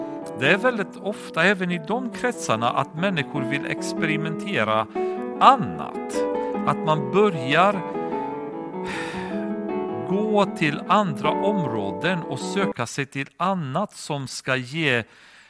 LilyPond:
\new Staff \with { instrumentName = "Nylon-string guitar" } { \time 4/4 \key d \major \tempo 4 = 76 << { d'2. r4 | \key a \major <a e'>2 <a fis'>4~ <a fis'>16 <b gis'>16 <d' b'>16 <cis' a'>16 | <b gis'>4. <d' b'>16 <b gis'>16 <cis' a'>4. <gis e'>8 | <a fis'>2 <d' a'>4.~ <d' a'>16 <d' b'>16 | } \\ { d16 e16 fis16 b4~ b16 a16 g16 fis16 e16 d8 cis16 b,16 | r8 fis16 gis4~ gis16 r16 b16 cis'16 b16 a4 | gis8 fis8 e8 d16 e16 cis16 d16 e16 fis16 e16 fis16 r16 a16 | d16 e16 fis16 gis16 a16 b16 a16 gis16 fis8 e8 d16 e16 fis16 gis16 | } >> }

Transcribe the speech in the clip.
Det är väldigt ofta även i de kretsarna att människor vill experimentera annat. Att man börjar gå till andra områden och söka sig till annat som ska ge